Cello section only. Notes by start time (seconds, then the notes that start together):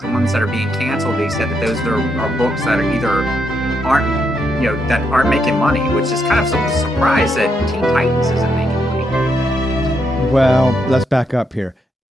0.05 D4
0.48 B3
0.91 E4
1.34 D4
1.76 C4
2.19 B3
2.51 C4
2.61 D4
3.05 C4
3.48 C4
3.80 E4
3.91 E4
4.35 D4
5.23 D2
5.45 D2
5.66 D2
5.88 D2
6.31 D2
6.52 D#2
6.74 D#2
6.95 D#2
7.17 D#2
7.60 D#2
7.82 E2
9.11 C3
9.55 C3
9.76 D3
9.99 E3
10.20 D3
10.42 G2
10.85 G2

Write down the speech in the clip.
the ones that are being canceled. He said that those are, are books that are either aren't you know that aren't making money, which is kind of su- surprised that Teen Titans isn't making money. Well, let's back up here.